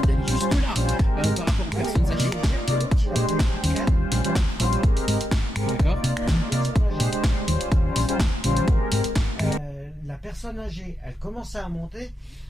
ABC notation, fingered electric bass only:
X:1
M:4/4
L:1/8
Q:"Swing 16ths" 1/4=125
K:Eb
V:1 name="Fingered electric bass" clef=bass
E,, B,,, E,, B,,, A,,, A,, A,,, A,, | C,, C, C,, C, B,,, B,, B,,, E,, | E,, B,,, E,, B,,, A,,, A,, A,,, A,, | C,, C, C,, C, B,,, B,, B,,, E,, |
E,, B,,, E,, B,,, A,,, A,, A,,, A,, |]